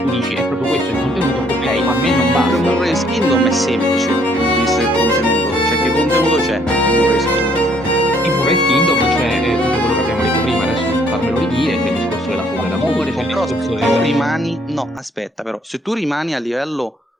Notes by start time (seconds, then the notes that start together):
Already playing: F#2 A#3
0.07 C4 C#4 F#4 A#4 C5
0.21 D#4 D#5
0.36 C#4 F#4 A#4 C#5
0.64 C#4 F4 F#4 A#4 F5
0.78 D#4 D#5
0.92 C#2 A#3 C#4 C#5
1.21 C4 C#4 F#4 A#4 C5
1.49 A#3 C#4 F#4 A#4
1.64 C#4 C#5
1.77 C4 C#4 F#4 A#4 C5
2.06 F2 B3 C#4 C#5
2.34 B3 C#4 G#4 B4
2.50 G#3 G#4
2.63 A#3 C#4 G#4 A#4 B4
2.92 G#3 C#4 G#4 B4
3.07 A#3 A#4
3.21 F#2 C4 C5
3.50 A#3 C#4 F#4 A#4
3.78 A#3 C#4 F#4 A#4 C#5
4.08 C4 C#4 F#4 A#4 C5
4.22 A#3 A#4
4.37 D#2 C#4 F#4 F#5
4.66 C#4 F#4 A#4
4.80 G#4 G#5
4.94 C#4 F#4 A#4 A#5
5.09 C5 C6
5.23 C#4 F#4 A#4 A#5
5.51 D#2 F3 A4 A5
5.80 C4 F4 C5
5.94 A#4 A#5
6.09 C4 F4 C5 C6
6.24 A#4 A#5
6.38 C4 F4 A4 C5 A5
6.67 C#2 A#4 A#5
6.97 C#4 F4 A#4
7.26 C#4 F4 A#4 C5 C6
7.55 C#4 F4 A#4 A#5
7.84 C#2 A#4 A#5
8.13 C#4 F4 A#4 C5 C6
8.42 C#4 F4 A#4 C#5 C#6
8.72 C#4 F4 A#4
9.00 D#2 C4 F#4 F#5
9.15 D#4 D#5
9.29 C4 F4 F#4 C5 F5
9.58 C4 F#4 C5 F#5
9.74 G#4 G#5
9.88 C4 F#4 A#4 C5 A#5
10.03 G#4 G#5
10.18 E2 G4 G5
10.32 E4 E5
10.47 C4 F4 A#4 C5 F5
10.62 D4 D5
10.76 C4 E4 A#4 C5 E5
10.92 C4 C5
11.06 C4 D4 A#4 C5 D5
11.21 A#3 A#4
11.35 F2 A#3 C4 C5
11.50 D#4 D#5
11.65 A#3 C#4 A#4 C#5
11.95 A#3 F4 A#4 C#5 F5
12.10 D#4 D#5
12.26 A#3 C#4 A#4 C#5
12.56 F2 A3 C4 C5
12.87 C4 D#4 A4 D#5
13.18 C4 A4 C5 D#5
13.51 C4 A4 D#5
13.80 A#2 A#3 C#4 A#4 F5 A#5